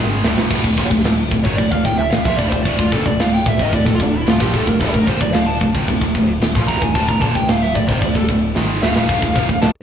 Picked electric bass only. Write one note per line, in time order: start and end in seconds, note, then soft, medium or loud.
0.00 0.22 G#1 medium
0.24 0.36 D1 loud
0.37 0.49 D#1 medium
0.51 0.63 D1 medium
0.65 0.77 D1 medium
0.78 0.90 D#1 medium
0.92 1.04 D1 medium
1.04 1.29 D1 medium
1.32 1.44 D1 medium
1.45 1.57 G#1 medium
1.59 1.71 D1 medium
1.72 1.84 D1 medium
1.85 2.10 D1 medium
2.13 2.25 D1 medium
2.26 2.38 A#1 loud
2.39 2.51 D1 medium
2.53 2.65 D1 medium
2.66 2.78 D1 medium
2.79 2.92 D1 medium
2.93 3.05 D#1 loud
3.06 3.18 D1 medium
3.20 3.45 D1 medium
3.47 3.59 D1 medium
3.60 3.72 G#1 loud
3.74 3.86 D1 medium
3.87 3.99 D1 medium
4.00 4.25 D1 medium
4.27 4.39 D1 medium
4.41 4.53 A#1 loud
4.54 4.66 D1 loud
4.68 4.80 D1 medium
4.81 4.93 D1 medium
4.94 5.06 D1 medium
5.08 5.20 D#1 loud
5.21 5.33 D1 medium
5.35 5.59 D1 medium
5.61 5.74 D1 medium
5.75 5.87 G#1 loud
5.88 6.00 D1 medium
6.02 6.14 D1 medium
6.15 6.40 D1 medium
6.42 6.54 D1 medium
6.56 6.68 A#1 loud
6.69 6.81 D1 loud
6.82 6.94 D1 medium
6.96 7.08 D1 medium
7.09 7.21 D1 medium
7.22 7.34 D#1 loud
7.36 7.48 D1 medium
7.49 7.74 D1 medium
7.76 7.88 D1 medium
7.89 8.01 G#1 loud
8.02 8.15 D1 medium
8.16 8.28 D1 medium
8.29 8.54 D1 medium
8.56 8.81 G#1 loud
8.83 8.95 D1 medium
8.96 9.08 D#1 medium
9.09 9.22 D1 medium
9.23 9.35 D1 medium
9.36 9.48 D#1 medium
9.49 9.62 D1 medium
9.63 9.72 D1 medium